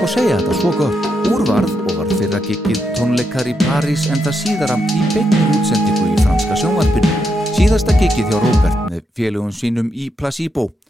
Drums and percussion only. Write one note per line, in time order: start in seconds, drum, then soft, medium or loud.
0.18 closed hi-hat medium
0.18 high bongo soft
0.38 closed hi-hat soft
0.38 high conga medium
0.51 high bongo medium
0.51 low conga medium
0.60 closed hi-hat medium
0.72 closed hi-hat soft
0.72 high bongo soft
0.82 closed hi-hat soft
1.03 closed hi-hat medium
1.03 high bongo medium
1.24 closed hi-hat soft
1.24 high bongo soft
1.24 high conga medium
1.24 shaker medium
1.37 high conga medium
1.46 closed hi-hat medium
1.46 high conga medium
1.57 high bongo medium
1.57 low conga medium
1.67 closed hi-hat medium
1.79 high bongo soft
1.89 closed hi-hat medium
2.10 closed hi-hat soft
2.10 high bongo medium
2.10 low conga medium
2.22 shaker medium
2.32 closed hi-hat medium
2.32 high bongo medium
2.44 closed hi-hat soft
2.53 closed hi-hat soft
2.65 high bongo medium
2.65 low conga medium
2.75 closed hi-hat medium
2.96 closed hi-hat soft
2.96 shaker medium
3.17 closed hi-hat medium
3.39 closed hi-hat medium
3.60 snare loud
3.60 closed hi-hat medium
3.82 closed hi-hat medium
4.03 closed hi-hat medium
4.15 closed hi-hat soft
4.25 closed hi-hat medium
4.46 closed hi-hat medium
4.67 closed hi-hat medium
4.67 shaker medium
4.89 closed hi-hat medium
5.01 snare soft
5.10 closed hi-hat medium
5.32 snare loud
5.32 closed hi-hat medium
5.53 closed hi-hat medium
5.75 closed hi-hat medium
5.87 closed hi-hat soft
5.96 closed hi-hat medium
6.17 kick loud
6.17 closed hi-hat medium
6.39 closed hi-hat medium
6.39 shaker medium
6.60 closed hi-hat medium
6.82 kick medium
6.82 closed hi-hat medium
7.03 snare loud
7.03 closed hi-hat medium
7.25 closed hi-hat medium
7.46 closed hi-hat medium
7.58 kick loud
7.58 closed hi-hat soft
7.67 closed hi-hat medium
7.89 kick loud
7.89 closed hi-hat medium
8.10 closed hi-hat medium
8.10 shaker medium
8.32 closed hi-hat medium
8.44 snare soft
8.53 kick loud
8.53 closed hi-hat medium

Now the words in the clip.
og segja þetta svo gott. Úrvarð og var fyrra gigið tónleikar í París en það síðara í beitni útsendingu í franska sjónvarpinu. Síðasta gigið hjá Robert með félögum sínum í Placebo